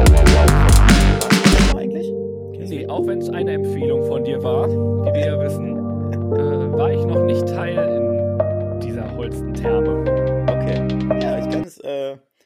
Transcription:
Already playing: ambient pad G3 G4 A4 A#4 F5
0.06 wobble bass D2, kick, closed hi-hat
0.17 closed hi-hat
0.27 snare, closed hi-hat
0.48 detuned saw bass G1, closed hi-hat
0.69 kick, closed hi-hat
0.72 closed hi-hat
0.76 closed hi-hat
0.90 snare, closed hi-hat
1.00 closed hi-hat
1.21 closed hi-hat
1.31 snare
1.45 snare
1.52 wobble bass G1, closed hi-hat
1.59 snare
1.73 ambient pad G2 D3 A#3 G4 D5, grand piano A#4, closed hi-hat
2.15 closed hi-hat
2.35 closed hi-hat
2.39 closed hi-hat
2.42 closed hi-hat
2.56 closed hi-hat
2.67 closed hi-hat
2.88 closed hi-hat
2.98 grand piano F4
3.19 closed hi-hat
3.40 grand piano G4, closed hi-hat
3.50 closed hi-hat
3.60 closed hi-hat
3.81 grand piano A#4, closed hi-hat
4.02 closed hi-hat
4.06 closed hi-hat
4.09 closed hi-hat
4.23 closed hi-hat
4.34 closed hi-hat
4.44 grand piano A#4
4.55 closed hi-hat
4.85 closed hi-hat
5.06 ambient pad F4, grand piano D5, closed hi-hat
5.17 closed hi-hat
5.27 closed hi-hat
5.48 closed hi-hat
5.69 closed hi-hat
5.72 closed hi-hat
5.76 closed hi-hat
5.90 closed hi-hat
6.00 closed hi-hat
6.21 closed hi-hat
6.31 grand piano A4
6.52 closed hi-hat
6.73 grand piano A#4, closed hi-hat
6.84 closed hi-hat
6.94 closed hi-hat
7.15 grand piano C5, closed hi-hat
7.35 closed hi-hat
7.39 closed hi-hat
7.42 closed hi-hat
7.56 closed hi-hat
7.67 closed hi-hat
7.77 grand piano D5
7.88 closed hi-hat
8.19 closed hi-hat
8.40 ambient pad C2 C3 G3 D#4 G4, grand piano D#5, closed hi-hat
8.50 closed hi-hat
8.60 closed hi-hat
8.81 closed hi-hat
9.02 closed hi-hat
9.06 closed hi-hat
9.09 closed hi-hat
9.23 closed hi-hat
9.34 closed hi-hat
9.55 closed hi-hat
9.65 grand piano A#4
9.85 closed hi-hat
10.06 grand piano C5, closed hi-hat
10.17 closed hi-hat
10.27 closed hi-hat
10.48 grand piano D#5, closed hi-hat
10.69 closed hi-hat
10.72 closed hi-hat
10.76 closed hi-hat
10.90 closed hi-hat
11.00 closed hi-hat
11.10 grand piano D#5
11.21 closed hi-hat
11.52 closed hi-hat

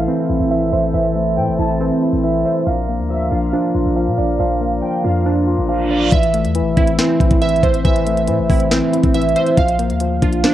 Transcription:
Already playing: tine electric piano E3 A3 C4, pipe organ E3 C4 A4, synth keys E4 E5
0.08 tine electric piano E3, synth keys C4
0.29 808-style bass A1, tine electric piano E4
0.40 808-style bass A1
0.51 tine electric piano E3, synth keys E5
0.73 808-style bass A1, synth keys C5, tine electric piano E5
0.94 808-style bass A1, tine electric piano E3, synth keys E5
1.16 tine electric piano A3
1.37 808-style bass A2, tine electric piano E3, violin section G5
1.48 808-style bass A1
1.58 808-style bass A1, tine electric piano C4, synth keys E4, violin section A5
1.81 tine electric piano E3, synth keys C4
2.02 tine electric piano E4
2.13 808-style bass A1
2.24 tine electric piano E3, synth keys E5
2.45 synth keys C5, tine electric piano E5
2.67 808-style bass A#1, tine electric piano F3, pipe organ F3 D4 A#4, synth keys F5
2.88 tine electric piano A#3
2.99 808-style bass D2
3.10 tine electric piano F3, violin section E5
3.32 808-style bass A#1, tine electric piano D4, synth keys F4, violin section F5
3.53 tine electric piano F3, synth keys D4
3.75 808-style bass A#1, tine electric piano F4
3.86 808-style bass A#1
3.96 tine electric piano F3, synth keys F5
4.07 808-style bass A#2
4.18 808-style bass A#1, synth keys D5, tine electric piano F5
4.39 808-style bass A#1, tine electric piano F3, synth keys F5
4.61 tine electric piano A#3
4.82 tine electric piano F3, violin section G5
5.04 808-style bass F2, tine electric piano D4, synth keys F4, violin section F5
5.26 tine electric piano F3, synth keys D4, reverse cymbal
5.47 tine electric piano F4
5.58 808-style bass A1
5.69 tine electric piano F3, synth keys F5
5.91 synth keys D5, tine electric piano F5
6.12 808-style bass A1, tine electric piano E3, synth keys E5, kick, closed hi-hat
6.23 closed hi-hat
6.34 tine electric piano A3, closed hi-hat
6.45 808-style bass E2, closed hi-hat
6.55 tine electric piano E3, closed hi-hat
6.61 808-style bass A1
6.77 808-style bass A1, tine electric piano C4, synth keys E4, kick, closed hi-hat
6.87 closed hi-hat
6.99 tine electric piano E3, synth keys C4, snare, closed hi-hat
7.20 808-style bass A1, tine electric piano E4, kick, closed hi-hat
7.31 808-style bass A1, kick, closed hi-hat
7.42 tine electric piano E3, synth keys E5, closed hi-hat
7.49 closed hi-hat
7.56 closed hi-hat
7.63 808-style bass A1, synth keys C5, tine electric piano E5, kick, closed hi-hat
7.74 closed hi-hat
7.85 808-style bass A1, tine electric piano E3, synth keys E5, kick, closed hi-hat
7.96 closed hi-hat
8.06 tine electric piano A3, closed hi-hat
8.17 closed hi-hat
8.27 808-style bass A2, tine electric piano E3, closed hi-hat
8.39 808-style bass A1
8.50 808-style bass A1, tine electric piano C4, synth keys E4, kick, open hi-hat
8.60 closed hi-hat
8.71 tine electric piano E3, synth keys C4, snare, closed hi-hat
8.93 tine electric piano E4, closed hi-hat
9.03 808-style bass A1, kick, closed hi-hat
9.14 tine electric piano E3, synth keys E5, closed hi-hat
9.22 closed hi-hat
9.29 closed hi-hat
9.36 synth keys C5, tine electric piano E5, closed hi-hat
9.47 closed hi-hat
9.57 808-style bass A#1, tine electric piano F3, synth keys F5, kick, closed hi-hat
9.68 closed hi-hat
9.79 tine electric piano A#3, closed hi-hat
9.90 808-style bass D2, closed hi-hat
10.00 tine electric piano F3, closed hi-hat
10.22 808-style bass A#1, tine electric piano D4, synth keys F4, kick, closed hi-hat
10.33 closed hi-hat
10.44 tine electric piano F3, synth keys D4, snare, closed hi-hat

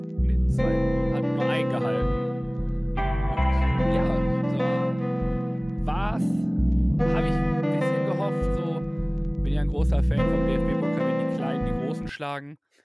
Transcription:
Already playing: tine electric piano E3 G3 A3 E4 B4
0.18 sub bass B1
0.50 tine electric piano C3
0.54 sub bass E1, tine electric piano G3 A3
0.59 tenor saxophone C4, tine electric piano B4
0.66 tine electric piano E4
1.22 tenor saxophone D4
1.40 tenor saxophone C4
1.80 tenor saxophone B3
2.01 sub bass G1
2.42 sub bass E1
2.58 sub bass E1
2.97 sub bass G1, clean electric guitar E4 G4
3.37 sub bass C2, clean electric guitar C4 E4
3.61 clean electric guitar A3 C4
3.70 tine electric piano C3 F3
3.78 sub bass F1, tine electric piano G3, tenor saxophone C4
3.82 tine electric piano A3 E4
4.43 tenor saxophone D4
4.59 tenor saxophone C4
5.00 tenor saxophone B3
5.21 sub bass E1
5.61 sub bass E1
5.77 sub bass E1
6.14 tine electric piano F3 G3 C4
6.20 tine electric piano A3 D4
6.57 sub bass B1
6.90 tine electric piano D3 E3
6.97 sub bass E1, tine electric piano G3, tenor saxophone B3
7.02 tine electric piano E4 B4
7.63 tenor saxophone D4
7.81 tenor saxophone C4
8.21 tenor saxophone B3
8.41 sub bass G1
8.81 sub bass E1
8.97 sub bass E1
9.38 sub bass G1
9.78 sub bass B1
10.10 tine electric piano B2 G3
10.17 sub bass E1, tine electric piano E3 A3, tenor saxophone C4
10.22 tine electric piano B4
10.26 tine electric piano E4
10.82 tenor saxophone D4
10.99 tenor saxophone C4
11.39 tenor saxophone B3
11.60 sub bass D1
12.01 sub bass D1

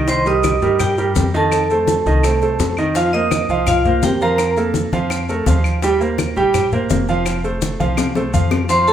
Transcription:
Already playing: upright bass C2
0.08 grand piano D#3 D#4 D#5, vibraphone C5 C6, high bongo, high conga, maracas
0.26 grand piano G3 G4 A#4, vibraphone D#5 D#6, high bongo, high conga, maracas
0.44 high bongo, high conga, claves, maracas
0.62 upright bass G2, grand piano G3 G4 A#4, high conga, maracas
0.79 vibraphone G4 G5, high bongo, high conga, low conga, claves, maracas
0.98 grand piano G3 G4 A#4, high bongo, high conga, maracas
1.16 upright bass F2, high bongo, low bongo, high conga, maracas
1.34 grand piano D#3 D#4 D#5, vibraphone A4 A5, high bongo, maracas
1.52 high bongo, high conga, claves, maracas
1.70 grand piano A3 A4 C5, high bongo, high conga, maracas
1.87 high bongo, high conga, maracas
2.06 upright bass C2, grand piano D#3 D#4 D#5, high conga, maracas
2.23 grand piano A3 A4 C5, high bongo, high conga, claves, maracas
2.42 grand piano A3 A4 C5, high bongo, high conga, maracas
2.59 upright bass F2, high bongo, low bongo, high conga, maracas
2.77 grand piano D#3 D#4 D#5, high conga, claves, maracas
2.95 grand piano F3 F4 F5, vibraphone F4 F5, high bongo, high conga, maracas
3.13 grand piano A#3 A#4 C5, vibraphone D#5 D#6, high bongo, high conga, maracas
3.31 high bongo, high conga, claves, maracas
3.49 upright bass C2, grand piano F3 F4 F5, high bongo, high conga, maracas
3.67 vibraphone F4 F5, high bongo, high conga, low conga, claves, maracas
3.85 grand piano A#3 A#4 C5, high conga, low conga, maracas
4.03 upright bass F2, grand piano A#3 A#4 C5, vibraphone G4 G5, high bongo, low bongo, high conga, maracas
4.21 grand piano F3 F4 F5, vibraphone A#4 A#5, high bongo, high conga, maracas
4.38 high bongo, high conga, claves, maracas
4.56 grand piano A#3 A4 A#4, high bongo, high conga, maracas
4.74 high bongo, high conga, maracas
4.92 upright bass F2, grand piano F3 F4 F5, high bongo, high conga, maracas
5.10 high bongo, high conga, claves, maracas
5.29 grand piano A3 A4 A#4, high conga, maracas
5.46 upright bass D#2, grand piano F3 F4 F5, high bongo, low bongo, high conga, maracas
5.64 high bongo, claves, maracas
5.82 grand piano G3 G4 G5, high bongo, high conga, maracas
6.01 grand piano A#3 A#4 C5, high bongo, high conga, maracas
6.18 high bongo, high conga, claves, maracas
6.36 upright bass A#1, grand piano G3 G4 G5, high bongo, high conga, maracas
6.54 high bongo, high conga, low conga, claves, maracas
6.72 grand piano A#3 A#4 C5, high conga, low conga, maracas
6.90 upright bass F1, grand piano A#3 A#4 C5, high bongo, low bongo, high conga, maracas
7.08 grand piano F3 F4 F5, high bongo, high conga, maracas
7.26 high bongo, high conga, claves, maracas
7.44 grand piano A3 A4 C5, high bongo, high conga, maracas
7.62 high bongo, high conga, maracas
7.80 upright bass C2, grand piano F3 F4 F5, high conga, maracas
7.97 low bongo, high conga, claves, maracas
8.15 grand piano A3 A4 C5, low bongo, high conga, maracas
8.33 upright bass F2, grand piano F3 F4 F5, high conga, maracas
8.51 low bongo, claves, maracas
8.69 grand piano F3 F4 F5, vibraphone C5 C6, high bongo, high conga, maracas
8.87 grand piano A3 A4 C5, vibraphone A4 A5, high bongo, high conga, maracas

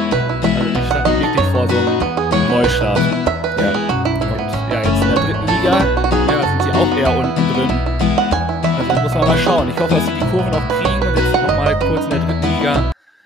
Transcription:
Already playing: steel-string acoustic guitar G#3 B3 E4, five-string banjo E4
0.11 upright bass B1, steel-string acoustic guitar B2, five-string banjo B4
0.29 five-string banjo E4
0.42 steel-string acoustic guitar E3 G#3 B3 E4, five-string banjo E5
0.61 five-string banjo E4
0.74 upright bass B1, steel-string acoustic guitar B2, five-string banjo B3
0.91 five-string banjo F#5
1.05 steel-string acoustic guitar F#3 B3 D#4 F#4, five-string banjo D#5
1.22 steel-string acoustic guitar D#4 F#4, five-string banjo A4
1.37 steel-string acoustic guitar F#2, upright bass F#2, five-string banjo C#5
1.55 five-string banjo F#4
1.69 steel-string acoustic guitar F#3 B3 D#4 F#4, five-string banjo B4
1.87 five-string banjo D#4
2.00 steel-string acoustic guitar E2, upright bass E2, five-string banjo B3
2.17 five-string banjo G#4
2.31 steel-string acoustic guitar E3 G#3 B3 E4, five-string banjo C#5
2.48 five-string banjo B3, steel-string acoustic guitar B3 E4
2.63 upright bass B1, steel-string acoustic guitar B2, five-string banjo B4
2.81 five-string banjo E4
2.95 steel-string acoustic guitar E3 G#3 B3 E4, five-string banjo B4
3.11 steel-string acoustic guitar B3 E4, five-string banjo E4
3.26 upright bass E2, steel-string acoustic guitar E2, five-string banjo E5
3.44 five-string banjo B4
3.57 steel-string acoustic guitar E3 G#3 B3 E4, five-string banjo B4
3.74 five-string banjo G#4
3.89 upright bass B1, steel-string acoustic guitar F#2, five-string banjo F#4
4.05 five-string banjo E4
4.21 steel-string acoustic guitar G#2, five-string banjo E4
4.39 five-string banjo B3
4.53 upright bass A1, steel-string acoustic guitar A2, five-string banjo C#4
4.71 five-string banjo E4
4.83 upright bass F#1, steel-string acoustic guitar E3 A3 C#4 E4, five-string banjo C#4
5.02 five-string banjo B4
5.16 upright bass G#1, steel-string acoustic guitar E2, five-string banjo C#5
5.34 five-string banjo A3
5.47 upright bass A1, steel-string acoustic guitar E3 A3 C#4 E4, five-string banjo A4
5.65 five-string banjo A3, steel-string acoustic guitar C#4 E4
5.73 five-string banjo C#5
5.79 upright bass B1, steel-string acoustic guitar B2, five-string banjo B4
5.97 five-string banjo F#4
6.04 five-string banjo F#4
6.11 steel-string acoustic guitar F#3 B3 D#4 F#4, five-string banjo G#4
6.28 steel-string acoustic guitar D#4 F#4, five-string banjo F#4
6.42 upright bass F#1, steel-string acoustic guitar F#2, five-string banjo A4
6.60 five-string banjo F#4
6.73 steel-string acoustic guitar F#3 B3 D#4 F#4, five-string banjo F#4
6.92 five-string banjo B3
7.05 steel-string acoustic guitar E2, upright bass E2, five-string banjo B3
7.24 five-string banjo E4
7.36 steel-string acoustic guitar E3 G#3 B3 E4, five-string banjo E4
7.55 five-string banjo B3
7.69 upright bass B1, steel-string acoustic guitar B2, five-string banjo E4
7.86 five-string banjo E4
7.99 steel-string acoustic guitar E3 G#3 B3 E4, five-string banjo B3
8.18 five-string banjo F#5
8.31 upright bass E2, steel-string acoustic guitar E2, five-string banjo G#5
8.49 five-string banjo E4
8.63 steel-string acoustic guitar E3 G#3 B3 E4, five-string banjo E5
8.80 five-string banjo E4
8.90 upright bass B1, five-string banjo F#5
8.95 steel-string acoustic guitar B2, five-string banjo E5
9.12 five-string banjo B3
9.22 steel-string acoustic guitar E3, five-string banjo C#5
9.27 steel-string acoustic guitar G#3 B3 E4, five-string banjo B4
9.46 five-string banjo G#4
9.58 upright bass E2, steel-string acoustic guitar E2, five-string banjo E4
9.77 five-string banjo B4
9.89 steel-string acoustic guitar E3 G#3 B3 E4, five-string banjo G#4
10.06 steel-string acoustic guitar B3 E4, five-string banjo E4
10.20 upright bass B1, steel-string acoustic guitar G#2, five-string banjo E4
10.39 five-string banjo B3
10.53 steel-string acoustic guitar A2, five-string banjo E4
10.70 five-string banjo B4
10.84 upright bass B1, steel-string acoustic guitar B2, five-string banjo C#5
11.02 five-string banjo B4
11.16 steel-string acoustic guitar F#3 B3 D#4 F#4, five-string banjo B4
11.34 five-string banjo F#5
11.48 upright bass F#1, steel-string acoustic guitar G#2, five-string banjo D#5
11.66 five-string banjo D#5
11.81 steel-string acoustic guitar F#2, five-string banjo B4
11.97 five-string banjo D#4
12.11 steel-string acoustic guitar E2, upright bass E2, five-string banjo E4
12.29 five-string banjo E4
12.42 steel-string acoustic guitar E3 G#3 B3 E4, five-string banjo B3
12.59 steel-string acoustic guitar B3 E4, five-string banjo E4
12.74 upright bass B1, steel-string acoustic guitar B2, five-string banjo E4

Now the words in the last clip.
Also die standen wirklich vor so einem Neustart. Ja. Okay. Und ja, jetzt in der dritten Liga, ja, sind sie auch eher unten drin. Also muss man mal schauen. Ich hoffe, dass sie die Kurve noch kriegen und jetzt noch mal kurz in der dritten Liga